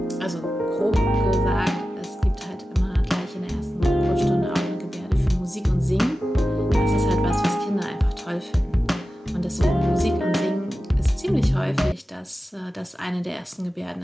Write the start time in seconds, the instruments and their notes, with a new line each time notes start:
Already playing: upright piano F3 A#3 C4 D#4 G#4
0.44 upright piano D#4 C5
0.59 upright piano A#4
0.79 upright piano C4 G#4
0.91 upright bass G#1, upright piano G#3 A#3, kick
0.95 upright piano C4 D#4, clean electric guitar A#4, closed hi-hat
1.00 upright piano F#4
1.07 upright piano G5
1.14 snare
1.33 closed hi-hat
1.52 clean electric guitar G#4
1.67 snare, clap, closed hi-hat
2.04 closed hi-hat
2.23 kick
2.41 closed hi-hat
2.76 kick, closed hi-hat
2.95 upright bass A#1, kick
3.11 snare, clap, closed hi-hat
3.48 upright bass D2, closed hi-hat
3.80 upright bass C#2, upright piano F3 G#3, kick
3.84 upright piano C4 D#4, clean electric guitar F4, closed hi-hat
3.88 upright piano G4
4.03 snare
4.20 upright bass C#2, closed hi-hat
4.42 clean electric guitar D#4
4.56 snare, clap, closed hi-hat
4.93 closed hi-hat
5.12 upright bass C2, kick
5.27 kick, closed hi-hat
5.65 upright bass C2, kick, closed hi-hat
6.00 snare, clap, closed hi-hat
6.21 upright piano C4 G#4
6.35 upright bass A1, upright piano D#4 C5, kick, closed hi-hat
6.57 upright piano C4 G#4
6.69 upright bass G#1, upright piano G#3 A#3, kick
6.73 upright piano C4 D#4, clean electric guitar A#4, closed hi-hat
6.78 upright piano G5
6.92 snare
7.11 closed hi-hat
7.30 clean electric guitar G#4
7.45 snare, clap, closed hi-hat
7.82 closed hi-hat
8.01 kick
8.19 closed hi-hat
8.54 kick, closed hi-hat
8.74 upright bass A#1, kick
8.89 snare, clap, closed hi-hat
9.26 upright bass D2, closed hi-hat
9.58 upright bass C#2, upright piano F3 G#3, kick
9.63 upright piano C4 D#4, clean electric guitar F4, closed hi-hat
9.67 upright piano G4
9.81 snare
9.98 upright bass D#2, closed hi-hat
10.21 clean electric guitar D#4
10.34 snare, clap, closed hi-hat
10.71 closed hi-hat
10.90 upright bass C#2, kick
11.05 kick, closed hi-hat
11.28 upright bass C#2
11.43 upright bass C#3, kick, closed hi-hat
11.78 upright bass C#2, upright piano D#5, snare, clap, closed hi-hat